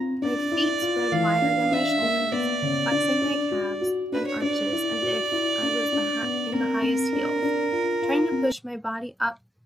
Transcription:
Already playing: felt piano C4
0.22 felt piano D4, fiddle D5
0.52 felt piano E4
0.82 felt piano F4
1.12 felt piano E3, fiddle F5
1.42 felt piano D4
1.71 felt piano D4, fiddle E5
2.02 felt piano A#3
2.32 felt piano B3, fiddle D5
2.62 felt piano C#3
2.91 felt piano D4
3.22 felt piano D4
3.51 felt piano F#4
3.81 felt piano F#4
4.12 felt piano D4, fiddle B4
4.27 fiddle C#5
4.42 felt piano D4, fiddle D5
4.72 felt piano E4
5.02 felt piano F#4
5.32 felt piano E4
5.62 felt piano D4
5.93 felt piano D4
6.23 felt piano B3
6.52 felt piano C4, fiddle A#4
6.82 felt piano C4
7.13 felt piano D4
7.42 felt piano D4
7.72 felt piano F4
8.02 felt piano F4
8.32 felt piano C4

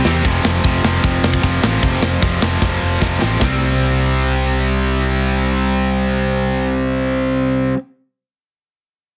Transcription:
Already playing: distorted electric guitar C3 G3 C4
0.03 picked electric bass E2, distorted electric guitar G3 C4, snare
0.07 distorted electric guitar C3
0.24 picked electric bass F1, distorted electric guitar F2 C3 F3, kick, crash
0.45 picked electric bass F1, snare
0.64 picked electric bass F1, distorted electric guitar F2 C3 F3, kick, open hi-hat
0.83 picked electric bass F1, distorted electric guitar F2 C3 F3, snare
1.03 picked electric bass F1, distorted electric guitar F2 C3 F3, kick, open hi-hat
1.23 picked electric bass F1, snare
1.33 kick
1.42 picked electric bass F1, distorted electric guitar F2 C3 F3, kick, open hi-hat
1.63 picked electric bass A1, distorted electric guitar F2 C3 F3, snare
1.82 picked electric bass F1, distorted electric guitar F2 C3 F3, kick, open hi-hat
2.02 picked electric bass F1, snare
2.22 picked electric bass F1, distorted electric guitar F2 C3 F3, kick, open hi-hat
2.42 picked electric bass F1, distorted electric guitar F2 C3 F3, snare
2.62 picked electric bass F1, distorted electric guitar F2 C3 F3, kick, snare
2.83 picked electric bass F1
3.01 picked electric bass F1, distorted electric guitar F2 C3 F3, kick, snare
3.21 picked electric bass A1, distorted electric guitar F2 C3 F3, snare
3.40 picked electric bass C2, distorted electric guitar C3 G3 C4, kick, snare

